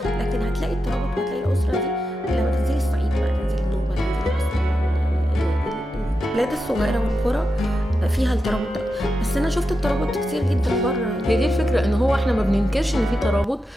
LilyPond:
<<
  \new Staff \with { instrumentName = "Nylon-string guitar" } { \time 4/4 \key ges \lydian \tempo 4 = 107 aes'2 aes'4 ges'8.~ ges'32 g'32 | f'4. r2 cis''8~ | cis''2 a'4 a'4 | bes'2. r8 c''8 |
aes'4.~ aes'16. bes'32 aes'4 ges'4 | f'4. r2 cis''16. r32 | }
  \new Staff \with { instrumentName = "Nylon-string guitar" } { \time 4/4 \key ges \lydian <ges f' aes' bes'>4. <ges f' aes' des''>4. <ges aes' bes' f''>4 | <des c' ees' f'>4. <des c' ees' aes'>4. <d des' fes' ges'>4 | <d cis' e' fis'>4. <d cis' e' a'>4. <d cis' e' fis'>4 | <aes g' bes' c''>4. <aes g' bes' ees''>4. <aes g' bes' c''>4 |
<ges f' aes' bes'>4. <ges f' aes' des''>4. <ges aes' bes' f''>4 | <des c' ees' f'>4. <des c' ees' aes'>4. <d des' fes' ges'>4 | }
  \new Staff \with { instrumentName = "Analog synth bass" } { \clef bass \time 4/4 \key ges \lydian ges,,2 r8 ges,16 des,16 r4 | des,2 aes,,4. d,8 | d,2 r8 d,,16 a,,16 r4 | aes,,2 ees,8 c,8 ees,,16 r8. |
ges,,2 r8 ges,16 des,16 r4 | des,2 aes,,4. d,8 | }
>>